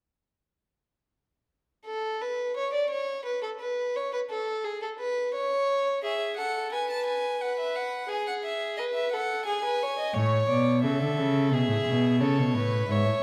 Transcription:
1.86 A4
2.21 B4
2.57 C#5
2.73 D5
2.90 C#5
3.25 B4
3.42 A4
3.60 B4
3.96 C#5
4.13 B4
4.30 A4
4.64 G#4
4.82 A4
4.99 B4
5.34 C#5
6.03 G#4 E5
6.37 A4 F#5
6.72 B4 G#5
6.90 A5
7.06 G#5
7.41 B4 F#5
7.60 E5
7.75 F#5
8.09 G#4 G#5
8.27 F#5
8.44 E5
8.77 B4 D#5
8.94 E5
9.12 A4 F#5
9.46 G#4 G#5
9.64 B4
9.83 C#5
9.99 D#5
10.14 A2 C#5
10.48 B2 D5
10.82 C#3 A4 E5
11.00 D3
11.18 C#3
11.52 B2 G#4 E5
11.68 A2
11.86 B2
12.20 C#3 A4 C#5
12.38 B2
12.54 A2 B4
12.89 G#2 C#5 E5
13.06 A2

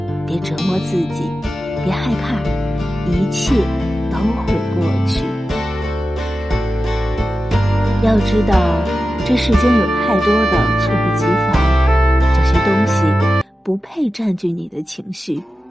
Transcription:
Already playing: G2 F4
0.08 D3
0.42 G3
0.58 A#3
0.75 D3
1.10 A#4
1.42 D2 D3 D4 F4 A4
1.76 D3 D4 F4 A4
2.10 D3 G3 D4 F4 A4
2.45 A1 A2 D3 D4 F4 A4
2.78 D3 G3 D4 F4 A4
3.12 D3 D4 F4 A4
3.46 C2 C3 E3 G3 A3 C4 E4 A4
3.50 E4
3.80 E3 G3 C4 E4 A4
4.13 G3 A3 C4 E4 A4
4.48 G2 C3 E3 G3 C4 E4 A4
4.81 G3 A3 C4 E4 A4
5.14 C3 G3 C4 E4 A4
5.49 D2 D3 A3 C4 F#4 A4 C5 D5
5.82 A3 C4 F#4 A4 C5 D5
6.16 D3 A3 C4 F#4 A4 C5 D5
6.49 A1 D3 A3 C4 F#4 A4 C5 D5
6.83 D3 A3 C4 F#4 C5 D5
6.88 A4
7.17 A1 A3 C4 F#4 A4 C5 D5
7.51 G1 G2 D3 F3 G3 A#3 D4 F4 A#4 D5
7.84 F3 G3 A#3 D4 F4 A#4 D5
8.18 F3 G3 A#3 D4 F4 A#4 D5
8.52 D2 G2 D3 F3 G3 A#3 D4 F4 A#4 D5
8.85 F3 G3 A#3 D4 F4 A#4 D5
9.18 C2 F3 G3 A#3 D4 F4 A#4 D5
9.52 D2 D3 F3 A3 D4 F4 A4 D5
9.86 F3 A3 D4 A4 D5
10.19 D3 F3 A3 D4 F4 A4 D5
10.52 A1 D3 F3 A3 D4 F4 A4 D5
10.86 F3 A3 D4 G4 A4 D5
11.19 F3 A3 D4 F4 A4 D5
11.23 D4
11.53 C2 C3 E3 G3 C4 E4 G4 A4 C5
11.87 G3 C4 E4 A4 C5
12.19 G3 C4 E4 A4 C5
12.23 A4
12.53 G2 C3 E3 G3 C4 E4 A4 C5
12.87 G3 C4 E4 A4 C5
13.20 G3 C4 E4 A4 C5 D5

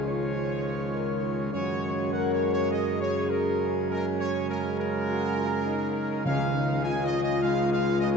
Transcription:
Already playing: C#2 D#3 F3 G#3 C#4 F4 G#4
0.05 C#5
0.35 F4
0.94 D#3 A#4
1.25 G#4
1.53 F#2 C#3 G#3 C#4 F#4 G#4 C#5
2.13 C#3 G#3 A#4 F#5
2.32 C#5
2.52 C#5
2.71 G#4 D#5
3.01 C#5
3.30 C#3 G#3 A#4
3.90 C#3 G#3 A#4
4.19 C#5
4.49 C#3 G#3 A#4
4.78 A#4
5.07 F#4
5.38 F4
5.66 D#4
6.25 C#2 C#3 D#3 G#3 C#4 G#4 F5
6.54 D#4
6.83 C#3 G#3 F4 G#5
7.04 D#5
7.23 D#5
7.41 C#3 G#3 F5
7.71 F5
7.99 C#3 G#3 D#5

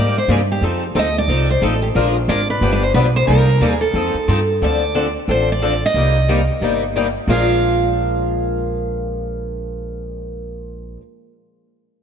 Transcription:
Already playing: G#2 C3 G3 A#3 D#4 G4 D5
0.18 C5
0.28 G2 C3 G3 A#3 D#4 G4 G#4
0.52 G4
0.61 F2 F3 C4 D#4 A4
0.95 D2 F3 C4 D#4 A4
0.99 D#5
1.18 D5
1.28 C2 F3 C4 D#4 A4
1.50 C5
1.62 A1 F3 C4 D#4 A4
1.82 G4
1.95 A#1 F3 G#3 D4 F4 A#4
2.28 G#1 F3 G#3 D4 F4 A#4 D5
2.50 B4
2.61 G1 D3 F3 B3 D4 G4
2.73 D5
2.83 C5
2.94 B1 D3 F3 B3 D4 G4 B4
3.05 B4
3.16 C5
3.27 C2 C3 G3 A#3 D#4 G4 A#4
3.61 D#2 C3 G3 A#3 D#4 G4
3.81 A4
3.94 F2 F3 C4 D#4 A4
4.14 muted upright bass stroke
4.28 G2 F3 C4 D#4 A4
4.62 D2 D3 F3 C4 D4 A4 D5
4.95 D3 F3 C4 D4 A4
5.28 A1 D3 F3 C4 D4 A4 C5
5.52 D5
5.62 D3 F3 C4 D4 A4
5.86 D#5
5.94 C2 C3 G3 A#3 D#4 G4
6.29 C3 G3 A#3 D#4 G4
6.61 G1 C3 G3 A#3 D#4 G4
6.96 C3 G3 A#3 D#4 G4
7.27 A#1 A#2 F3 G#3 D4 F4 A#4 F5

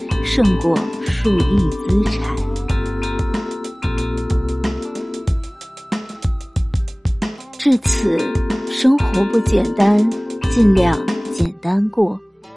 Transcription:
0.09 A1 B3 C4 D4 G4 A4, kick, closed hi-hat
0.27 closed hi-hat
0.43 A1 B3 C4 D4 G4 A4, closed hi-hat
0.61 closed hi-hat
0.76 cross-stick, snare, closed hi-hat
0.93 snare, closed hi-hat
1.06 A#1, kick, closed hi-hat
1.24 B3 C4 D4 G4 A4, closed hi-hat
1.38 C2 B3 C4 D4 G4 A4, kick, closed hi-hat
1.58 kick, closed hi-hat
1.72 closed hi-hat
1.89 kick, closed hi-hat
2.05 A1, cross-stick, snare, closed hi-hat
2.24 closed hi-hat
2.37 F#1, closed hi-hat
2.56 closed hi-hat
2.68 G1 A#3 C4 F4 G4 A4, kick, closed hi-hat
2.86 closed hi-hat
3.02 A#3 C4 F4 G4 A4, closed hi-hat
3.19 kick, closed hi-hat
3.34 cross-stick, snare, closed hi-hat
3.51 closed hi-hat
3.64 closed hi-hat
3.82 A#1 A#3 C4 F4 G4 A4, kick, closed hi-hat
3.97 A#3 C4 F4 G4 A4, closed hi-hat
4.17 closed hi-hat
4.30 C2, kick, closed hi-hat
4.49 closed hi-hat
4.64 cross-stick, snare, closed hi-hat
4.82 closed hi-hat
4.95 snare, closed hi-hat
5.14 closed hi-hat
5.27 kick, closed hi-hat
5.44 closed hi-hat
5.61 closed hi-hat
5.77 closed hi-hat
5.92 cross-stick, snare, closed hi-hat
6.09 snare, closed hi-hat
6.22 kick, closed hi-hat
6.41 closed hi-hat
6.56 kick, closed hi-hat
6.74 kick, closed hi-hat
6.88 closed hi-hat
7.05 kick, closed hi-hat
7.22 cross-stick, snare, closed hi-hat
7.40 closed hi-hat
7.53 closed hi-hat
7.72 closed hi-hat
7.85 A#3 C4 F4 G4 A4, kick, closed hi-hat
8.02 closed hi-hat
8.18 A#3 C4 F4 G4 A4, closed hi-hat
8.35 kick, closed hi-hat
8.50 cross-stick, snare, closed hi-hat
8.67 closed hi-hat
8.80 closed hi-hat
8.98 A#3 C4 F4 G4 A4, kick, closed hi-hat
9.13 A#3 C4 F4 G4 A4, closed hi-hat
9.34 closed hi-hat
9.46 kick, closed hi-hat
9.65 closed hi-hat
9.80 cross-stick, snare, closed hi-hat
9.98 closed hi-hat
10.11 snare, closed hi-hat
10.30 closed hi-hat
10.41 A1 B3 C4 D4 G4 A4, kick, closed hi-hat
10.60 closed hi-hat
10.75 A1 B3 C4 D4 G4 A4, closed hi-hat
10.93 closed hi-hat
11.08 cross-stick, snare, closed hi-hat
11.25 snare, closed hi-hat
11.38 A#1, kick, closed hi-hat

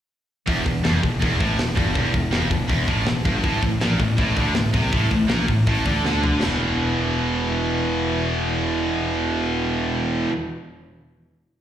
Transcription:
0.46 E1 E2, kick, open hi-hat
0.65 E1 E2, kick, open hi-hat
0.84 F1 F2, snare, open hi-hat
1.02 E1 E2, kick, open hi-hat
1.21 E1 E2, kick, open hi-hat
1.40 A1 A2, kick, open hi-hat
1.58 E1 E2, snare, open hi-hat
1.75 G1 G2, kick, open hi-hat
1.94 E1 E2, kick, open hi-hat
2.12 E1 E2, kick, open hi-hat
2.31 F1 F2, snare, open hi-hat
2.50 E1 E2, kick, open hi-hat
2.68 E1 E2, kick, open hi-hat
2.87 A1 A2, kick
3.05 E1 E2, snare, open hi-hat
3.25 G1 G2, kick, open hi-hat
3.42 A1 A2, kick, open hi-hat
3.63 A1 A2, kick, open hi-hat
3.81 A#1 A#2, snare, open hi-hat
4.00 A1 A2, kick, open hi-hat
4.17 A1 A2, kick, open hi-hat
4.36 D2 D3, kick, open hi-hat
4.54 A1 A2, snare, open hi-hat
4.73 C2 C3, kick, open hi-hat
4.91 A1 A2, kick, open hi-hat
5.11 A1 A2, kick, open hi-hat
5.28 A#1 A#2, snare
5.47 A1 A2, kick, open hi-hat
5.66 A1 A2, kick, open hi-hat
5.86 D2 D3, kick, open hi-hat
6.04 D2 D3, snare
6.24 floor tom
6.41 E1 E2 B2, snare, splash
6.45 E3

